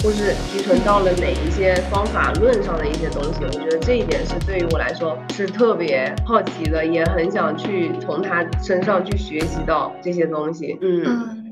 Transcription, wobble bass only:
0, 0, Header, 1, 2, 480
1, 0, Start_track
1, 0, Time_signature, 4, 2, 24, 8
1, 0, Key_signature, -6, "minor"
1, 0, Tempo, 588235
1, 9329, End_track
2, 0, Start_track
2, 0, Title_t, "Wobble bass"
2, 0, Program_c, 0, 39
2, 0, Note_on_c, 0, 27, 93
2, 364, Note_off_c, 0, 27, 0
2, 627, Note_on_c, 0, 27, 99
2, 944, Note_off_c, 0, 27, 0
2, 958, Note_on_c, 0, 37, 96
2, 1424, Note_off_c, 0, 37, 0
2, 1437, Note_on_c, 0, 37, 98
2, 1903, Note_off_c, 0, 37, 0
2, 1919, Note_on_c, 0, 27, 98
2, 2284, Note_off_c, 0, 27, 0
2, 2309, Note_on_c, 0, 32, 98
2, 2525, Note_off_c, 0, 32, 0
2, 2551, Note_on_c, 0, 27, 94
2, 2866, Note_off_c, 0, 27, 0
2, 3119, Note_on_c, 0, 27, 94
2, 3825, Note_off_c, 0, 27, 0
2, 7678, Note_on_c, 0, 27, 96
2, 7902, Note_off_c, 0, 27, 0
2, 9329, End_track
0, 0, End_of_file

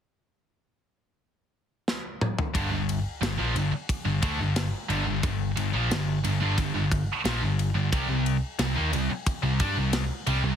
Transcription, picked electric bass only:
0, 0, Header, 1, 3, 480
1, 0, Start_track
1, 0, Key_signature, -2, "minor"
1, 0, Tempo, 672646
1, 1818, Time_signature, 4, 2, 24, 8
1, 7536, End_track
2, 0, Start_track
2, 0, Title_t, "Picked electric bass"
2, 0, Program_c, 0, 34
2, 1821, Note_on_c, 0, 31, 82
2, 1931, Note_off_c, 0, 31, 0
2, 1936, Note_on_c, 0, 31, 78
2, 2160, Note_off_c, 0, 31, 0
2, 2293, Note_on_c, 0, 31, 79
2, 2407, Note_off_c, 0, 31, 0
2, 2414, Note_on_c, 0, 34, 89
2, 2526, Note_off_c, 0, 34, 0
2, 2530, Note_on_c, 0, 31, 87
2, 2645, Note_off_c, 0, 31, 0
2, 2891, Note_on_c, 0, 31, 78
2, 3006, Note_off_c, 0, 31, 0
2, 3017, Note_on_c, 0, 38, 93
2, 3129, Note_off_c, 0, 38, 0
2, 3133, Note_on_c, 0, 31, 75
2, 3359, Note_off_c, 0, 31, 0
2, 3493, Note_on_c, 0, 31, 100
2, 3604, Note_off_c, 0, 31, 0
2, 3608, Note_on_c, 0, 31, 87
2, 3724, Note_off_c, 0, 31, 0
2, 3737, Note_on_c, 0, 31, 75
2, 3960, Note_off_c, 0, 31, 0
2, 3973, Note_on_c, 0, 31, 76
2, 4087, Note_off_c, 0, 31, 0
2, 4092, Note_on_c, 0, 34, 102
2, 4206, Note_off_c, 0, 34, 0
2, 4212, Note_on_c, 0, 31, 72
2, 4438, Note_off_c, 0, 31, 0
2, 4455, Note_on_c, 0, 31, 84
2, 4567, Note_off_c, 0, 31, 0
2, 4578, Note_on_c, 0, 31, 88
2, 4689, Note_off_c, 0, 31, 0
2, 4697, Note_on_c, 0, 31, 86
2, 4809, Note_off_c, 0, 31, 0
2, 4813, Note_on_c, 0, 31, 82
2, 5038, Note_off_c, 0, 31, 0
2, 5171, Note_on_c, 0, 34, 103
2, 5285, Note_off_c, 0, 34, 0
2, 5289, Note_on_c, 0, 31, 74
2, 5515, Note_off_c, 0, 31, 0
2, 5529, Note_on_c, 0, 31, 78
2, 5644, Note_off_c, 0, 31, 0
2, 5657, Note_on_c, 0, 36, 90
2, 5763, Note_off_c, 0, 36, 0
2, 5767, Note_on_c, 0, 36, 77
2, 5994, Note_off_c, 0, 36, 0
2, 6129, Note_on_c, 0, 36, 72
2, 6243, Note_off_c, 0, 36, 0
2, 6247, Note_on_c, 0, 39, 84
2, 6362, Note_off_c, 0, 39, 0
2, 6365, Note_on_c, 0, 36, 89
2, 6481, Note_off_c, 0, 36, 0
2, 6729, Note_on_c, 0, 36, 80
2, 6843, Note_off_c, 0, 36, 0
2, 6851, Note_on_c, 0, 43, 100
2, 6964, Note_off_c, 0, 43, 0
2, 6969, Note_on_c, 0, 36, 76
2, 7194, Note_off_c, 0, 36, 0
2, 7330, Note_on_c, 0, 36, 103
2, 7443, Note_off_c, 0, 36, 0
2, 7447, Note_on_c, 0, 36, 84
2, 7536, Note_off_c, 0, 36, 0
2, 7536, End_track
3, 0, Start_track
3, 0, Title_t, "Muted picked electric bass strokes"
3, 2655, Note_on_c, 9, 29, 41
3, 2727, Note_off_c, 9, 29, 0
3, 6492, Note_on_c, 9, 29, 37
3, 6563, Note_off_c, 9, 29, 0
3, 7536, End_track
0, 0, End_of_file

